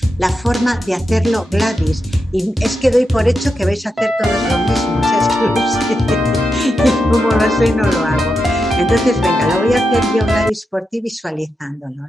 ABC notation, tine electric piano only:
X:1
M:4/4
L:1/16
Q:"Swing 16ths" 1/4=114
K:Gdor
V:1 name="Tine electric piano"
z16 | z16 | [B,DFA]3 [B,DFA]3 z [B,DFA]6- [B,DFA] [B,C_EG]2- | [B,C_EG]2 z [B,DEG]3 z [B,DEG]6- [B,DEG] z2 |
[A,CEG]3 [A,CEG]3 z [A,CEG]6- [A,CEG] z2 |]